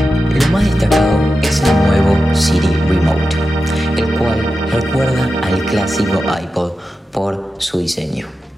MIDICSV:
0, 0, Header, 1, 5, 480
1, 0, Start_track
1, 0, Key_signature, -3, "major"
1, 0, Tempo, 483481
1, 604, Tempo, 525855
1, 1564, Time_signature, 4, 2, 24, 8
1, 1564, Tempo, 558140
1, 7374, End_track
2, 0, Start_track
2, 0, Title_t, "Grand piano"
2, 0, Program_c, 0, 0
2, 0, Note_on_c, 0, 51, 70
2, 0, Note_on_c, 0, 63, 82
2, 0, Note_on_c, 0, 67, 80
2, 0, Note_on_c, 0, 70, 78
2, 0, Note_on_c, 0, 75, 83
2, 0, Note_on_c, 0, 79, 89
2, 119, Note_off_c, 0, 63, 0
2, 121, Note_off_c, 0, 67, 0
2, 122, Note_off_c, 0, 70, 0
2, 127, Note_off_c, 0, 75, 0
2, 130, Note_off_c, 0, 79, 0
2, 373, Note_off_c, 0, 51, 0
2, 876, Note_on_c, 0, 63, 92
2, 881, Note_on_c, 0, 67, 86
2, 882, Note_on_c, 0, 70, 81
2, 888, Note_on_c, 0, 75, 83
2, 893, Note_on_c, 0, 79, 95
2, 1045, Note_off_c, 0, 75, 0
2, 1058, Note_on_c, 0, 75, 73
2, 1215, Note_off_c, 0, 63, 0
2, 1217, Note_off_c, 0, 67, 0
2, 1218, Note_off_c, 0, 70, 0
2, 1223, Note_off_c, 0, 79, 0
2, 1523, Note_off_c, 0, 75, 0
2, 1534, Note_on_c, 0, 67, 79
2, 1553, Note_on_c, 0, 70, 75
2, 1569, Note_on_c, 0, 39, 80
2, 1580, Note_on_c, 0, 75, 77
2, 1596, Note_on_c, 0, 79, 88
2, 5579, Note_off_c, 0, 67, 0
2, 5596, Note_off_c, 0, 70, 0
2, 5612, Note_off_c, 0, 39, 0
2, 5623, Note_off_c, 0, 75, 0
2, 5639, Note_off_c, 0, 79, 0
2, 7374, End_track
3, 0, Start_track
3, 0, Title_t, "Tonewheel organ"
3, 0, Program_c, 1, 16
3, 0, Note_on_c, 1, 58, 80
3, 0, Note_on_c, 1, 63, 68
3, 0, Note_on_c, 1, 67, 88
3, 861, Note_off_c, 1, 67, 0
3, 874, Note_on_c, 1, 75, 64
3, 880, Note_on_c, 1, 72, 52
3, 1044, Note_off_c, 1, 72, 0
3, 1053, Note_off_c, 1, 75, 0
3, 1055, Note_on_c, 1, 72, 74
3, 1347, Note_off_c, 1, 72, 0
3, 1352, Note_on_c, 1, 70, 65
3, 1359, Note_on_c, 1, 67, 53
3, 1526, Note_off_c, 1, 63, 0
3, 1527, Note_off_c, 1, 58, 0
3, 1534, Note_off_c, 1, 70, 0
3, 1539, Note_on_c, 1, 63, 78
3, 1545, Note_on_c, 1, 70, 88
3, 1546, Note_on_c, 1, 58, 80
3, 1547, Note_on_c, 1, 55, 85
3, 1830, Note_off_c, 1, 67, 0
3, 5583, Note_off_c, 1, 63, 0
3, 5589, Note_off_c, 1, 70, 0
3, 5591, Note_off_c, 1, 55, 0
3, 5591, Note_off_c, 1, 58, 0
3, 7374, End_track
4, 0, Start_track
4, 0, Title_t, "Fingered electric bass"
4, 0, Program_c, 2, 33
4, 108, Note_on_c, 2, 34, 92
4, 524, Note_off_c, 2, 34, 0
4, 596, Note_on_c, 2, 34, 92
4, 996, Note_off_c, 2, 34, 0
4, 1070, Note_on_c, 2, 38, 87
4, 1490, Note_off_c, 2, 38, 0
4, 1563, Note_on_c, 2, 39, 101
4, 5606, Note_off_c, 2, 39, 0
4, 7374, End_track
5, 0, Start_track
5, 0, Title_t, "Drums"
5, 407, Note_on_c, 9, 39, 102
5, 506, Note_off_c, 9, 39, 0
5, 892, Note_on_c, 9, 39, 101
5, 983, Note_off_c, 9, 39, 0
5, 1370, Note_on_c, 9, 39, 98
5, 1461, Note_off_c, 9, 39, 0
5, 1562, Note_on_c, 9, 39, 88
5, 1648, Note_off_c, 9, 39, 0
5, 7374, End_track
0, 0, End_of_file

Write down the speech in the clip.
Lo más destacado es el nuevo Siri Remote, el cual recuerda al clásico iPod por su diseño